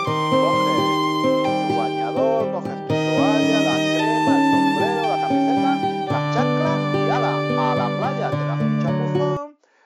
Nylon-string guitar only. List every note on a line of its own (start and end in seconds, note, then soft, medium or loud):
0.07 2.86 D#3 medium
0.32 0.66 C4 medium
0.53 0.88 G3 medium
0.78 1.50 G4 medium
1.24 1.59 C4 medium
1.47 1.83 G3 medium
1.70 2.46 G4 medium
2.16 2.55 C4 medium
2.40 2.79 G3 medium
2.65 2.90 G4 medium
2.90 6.08 D#3 medium
3.17 3.61 C#4 medium
3.42 3.88 G3 medium
3.72 4.59 G4 medium
4.27 4.69 C#4 medium
4.52 4.94 G3 medium
4.80 5.63 G4 medium
5.30 5.73 C#4 medium
5.56 6.00 G3 medium
5.83 6.11 G4 medium
6.10 8.28 D3 medium
6.38 6.83 B3 medium
6.66 7.11 G3 medium
6.94 7.83 G4 medium
7.49 7.94 B3 medium
7.76 8.21 G3 medium
8.04 8.32 G4 soft
8.32 9.37 D3 medium
8.60 9.04 A3 soft
8.87 9.31 F#3 soft
9.15 9.37 F#4 medium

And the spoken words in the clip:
coges tu bañador, coges tu toalla, la crema, el sombrero, la camiseta, las chanclas y ala, a la playa, te das un chapuzón,